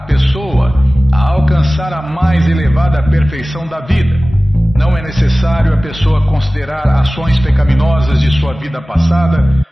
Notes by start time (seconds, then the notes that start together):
0.11 C2
0.53 B1
0.75 C2
0.96 C2
1.37 D2
2.22 E2
2.64 C2
3.06 D2
3.90 E1
4.32 G1
4.54 A1
4.75 B1
5.17 B1
5.59 A1
6.01 G1
6.85 C2
7.27 B1
7.48 C2
7.69 C2
8.11 D2
8.95 E2
9.37 C2